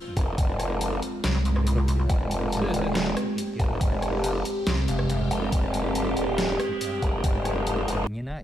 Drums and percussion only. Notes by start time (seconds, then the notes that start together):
0.17 kick, closed hi-hat
0.38 kick, closed hi-hat
0.60 cross-stick, closed hi-hat
0.81 closed hi-hat
1.02 closed hi-hat
1.24 snare, closed hi-hat
1.45 closed hi-hat
1.56 cross-stick
1.67 closed hi-hat
1.88 closed hi-hat
2.10 kick, closed hi-hat
2.31 closed hi-hat
2.52 closed hi-hat
2.74 closed hi-hat
2.95 snare, closed hi-hat
3.17 cross-stick, closed hi-hat
3.38 closed hi-hat
3.60 kick, closed hi-hat
3.81 kick, closed hi-hat
4.02 cross-stick, closed hi-hat
4.24 closed hi-hat
4.45 closed hi-hat
4.67 snare, closed hi-hat
4.88 closed hi-hat
4.99 cross-stick
5.10 closed hi-hat
5.31 closed hi-hat
5.52 kick, closed hi-hat
5.74 closed hi-hat
5.95 closed hi-hat
6.17 closed hi-hat
6.38 snare, closed hi-hat
6.60 cross-stick, closed hi-hat
6.81 closed hi-hat
7.02 kick, closed hi-hat
7.24 kick, closed hi-hat
7.45 cross-stick, closed hi-hat
7.67 closed hi-hat
7.88 closed hi-hat